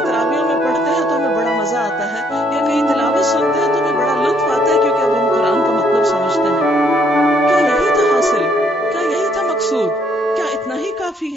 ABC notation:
X:1
M:4/4
L:1/16
Q:1/4=108
K:A
V:1 name="Flute"
a8 g6 z2 | a16- | a16 | f8 e8- |
e12- e2 z2 |]
V:2 name="Oboe"
c4 B2 c2 B2 b2 g f3 | e8 d8 | e16 | d16- |
d6 z2 c6 z2 |]
V:3 name="Clarinet"
E12 z4 | C2 D2 C2 c2 A G3 F2 G2 | A2 A2 G2 F2 E2 G2 F2 E2 | D2 E2 D2 d2 B A G2 F2 G2 |
A12 z4 |]
V:4 name="Bassoon" clef=bass
E,12- E,2 z2 | A,,8 D,8 | C,16 | D,8 E,6 z2 |
A,12- A,2 z2 |]